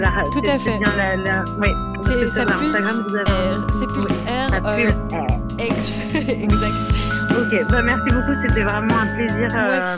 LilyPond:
<<
  \new Staff \with { instrumentName = "Glockenspiel" } { \time 4/4 \key a \major \tempo 4 = 75 c'''4 e'''4 e'''8 fis'''8 e'''8 d'''8 | cis'''2. r4 | e'''8. fis'''8. e'''8 gis'''4 a'''4 | }
  \new Staff \with { instrumentName = "Ambient pad" } { \time 4/4 \key a \major r1 | r1 | <gis cis'' a''>1 | }
  \new Staff \with { instrumentName = "Clean electric guitar" } { \time 4/4 \key a \major <c g b e'>4. <g b e'>8 <g b e'>4 <g b e'>4 | <gis cis' e'>4. <gis cis' e'>8 <a, gis cis' e'>4 <a, gis cis' e'>4 | <a, gis cis' e'>2 <gis cis' e'>4. <gis cis' e'>8 | }
  \new Staff \with { instrumentName = "Fingered electric bass" } { \clef bass \time 4/4 \key a \major c,8. b,,16 c,8 a,,8 b,,8 b,,4 r8 | a,,8. gis,,16 gis,,8 a,,8 a,,8 b,,8 a,,8 a,,8 | a,,8 a,,4 e,8 e,8 a,,8 gis,,8 a,,8 | }
  \new DrumStaff \with { instrumentName = "Drums" } \drummode { \time 4/4 <hh bd>16 hh16 hh16 hh16 <hh sn>8 hh16 hh16 <hh bd>8 <hh bd sn>16 hh16 <hh sn>8 hh16 hh16 | <hh bd>16 hh16 <hh bd>16 hh16 <hh sn>16 hh16 <hh bd>16 hh16 <hh bd>16 hh16 <hh bd>16 hh16 <hh sn>16 hh16 hho16 hh16 | <cymc hh bd>16 hh16 <hh bd>16 hh16 <hh sn>16 hh16 <hh bd>16 hh16 <hh bd>8 <hh bd sn>16 hh16 <hh sn>8 hh16 hh16 | }
>>